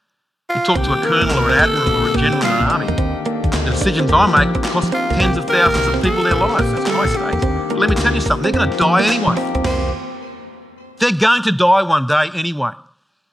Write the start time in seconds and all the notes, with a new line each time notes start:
0.49 F4
0.75 C2 D#3 A#3 C4 G4, kick, closed hi-hat
1.03 D#3 A#3 C4 G4 A#4, muted clean electric guitar stroke, closed hi-hat
1.21 A#1 A#3, kick, closed hi-hat
1.31 C2, muted clean electric guitar stroke, snare, clap, closed hi-hat
1.49 C4, snare
1.59 A#3 A4, kick, closed hi-hat
1.77 closed hi-hat
1.86 A#1 D3 A#3 C4 G4, muted clean electric guitar stroke, kick, closed hi-hat
2.05 snare
2.14 A#2 A#3 G4, kick, closed hi-hat
2.32 C4, closed hi-hat
2.42 G3 F4, snare, clap, closed hi-hat
2.60 A#2, kick
2.67 D3 A#3 C4 D4, muted clean electric guitar stroke, closed hi-hat
2.71 D#4 G4
2.88 E2 A#3, closed hi-hat
2.98 D#2 D#3 A#3 C4 D4 G4, kick, closed hi-hat
3.25 D#3 A#3 D4 A4, closed hi-hat
3.44 D#2, muted clean electric guitar stroke, kick, closed hi-hat
3.53 D2 A#4 D#5, muted clean electric guitar stroke, snare, clap, closed hi-hat
3.72 G4 C5, snare
3.81 D4 F4 A#4, kick, closed hi-hat
3.99 C4 D4 G4, closed hi-hat
4.09 F2 F3 A#3 D#4 G4, kick, closed hi-hat
4.27 snare
4.37 F3, muted clean electric guitar stroke, kick, closed hi-hat
4.55 C4, kick, closed hi-hat
4.64 muted clean electric guitar stroke, snare, clap, closed hi-hat
4.83 F3
4.92 F3 A#3 C4 D#4 F4, closed hi-hat
5.10 C#2 A#3, closed hi-hat
5.20 C2 D#3 A#3 C4 G4, kick, closed hi-hat
5.48 D#3 A#3 C4 G4 A#4, muted clean electric guitar stroke, closed hi-hat
5.66 A#1 A#3, kick, closed hi-hat
5.75 C2, muted clean electric guitar stroke, snare, clap, closed hi-hat
5.94 C4, snare
6.03 A#3 A4, kick, closed hi-hat
6.21 closed hi-hat
6.31 A#1 D3 A#3 C4 G4, muted clean electric guitar stroke, kick, closed hi-hat
6.49 snare
6.59 A#2 A#3 G4, kick, closed hi-hat
6.77 C4, closed hi-hat
6.86 G3 A4, snare, clap, closed hi-hat
7.05 A#2, kick
7.14 D3 A#3 C4 G4, muted clean electric guitar stroke, closed hi-hat
7.33 E2 A#3, closed hi-hat
7.42 D#2 D#3 A#3 C4 D4 G4, kick, closed hi-hat
7.70 D#3 A#3 D4 F4, closed hi-hat
7.78 G4
7.88 D#2, muted clean electric guitar stroke, kick, closed hi-hat
7.97 D2, muted clean electric guitar stroke, snare, clap, closed hi-hat
8.26 A#3, kick, open hi-hat
8.44 C4, closed hi-hat
8.53 F2 F3 A#3 C4 D#4 G4, closed hi-hat
8.72 snare
8.81 F3, muted clean electric guitar stroke, closed hi-hat
8.99 A#3, closed hi-hat
9.09 muted clean electric guitar stroke, snare, clap, closed hi-hat
9.27 F3
9.36 F3 A#3 C4 D#4 G4, open hi-hat
9.55 C#2 C4, closed hi-hat
9.64 C2 D#3 A#3 C4 G4 C5, snare, floor tom, crash